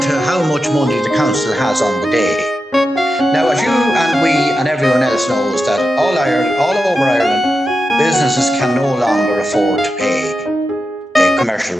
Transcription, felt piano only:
Already playing: C#4
0.17 F#4
0.64 D#4
0.87 G#4
1.10 D#4
1.34 G#4
1.57 C4
1.80 G#4
2.02 D#4
2.26 G#4
2.72 C#4
2.96 F#4
3.19 C#4
3.42 F#4
3.66 A#3
3.89 F#4
4.12 C#4
4.36 F#4
4.83 C4
5.07 F4
5.30 C4
5.53 G#4
5.78 C4
6.01 G#4
6.25 D#4
6.50 G#4
6.96 C#4
7.20 F#4
7.43 C#4
7.67 F#4
7.90 A#3
8.13 F#4
8.37 C#4
8.59 F#4
9.06 D#4
9.30 G#4
9.52 D#4
9.76 G#4
10.00 C4
10.23 G#4
10.46 D#4
10.69 G#4
11.15 C#4
11.38 F#4

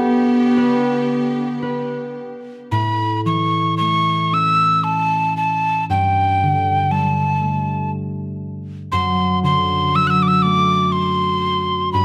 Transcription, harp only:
Already playing: B3 G4 A4
0.57 B4
1.62 B4
2.72 A2
3.25 E3
3.80 A3
4.32 C#4
5.89 G2
6.42 D3
6.91 G3
7.41 A3
8.93 F#2
9.43 D3
9.94 F#3
10.44 A3
11.94 G2

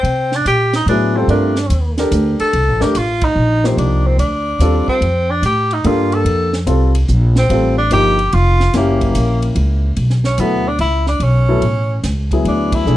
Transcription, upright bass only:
0.03 C3
0.45 A#2
0.86 A2
1.28 G2
1.70 D#2
2.11 D2
2.40 muted upright bass stroke
2.53 C2
2.68 A1
2.81 G1
2.95 A1
3.36 A#1
3.77 C2
4.18 D2
4.59 D#2
4.87 muted upright bass stroke
5.01 F2
5.42 A2
5.84 G2
6.25 F2
6.66 C2
7.09 A#1
7.50 A1
7.91 G1
8.33 F1
8.74 F#1
9.15 A#1
9.56 C#2
9.97 B1
10.38 D2
10.79 C#2
11.20 B1
11.61 A1
12.04 C#2
12.45 D2
12.86 B1

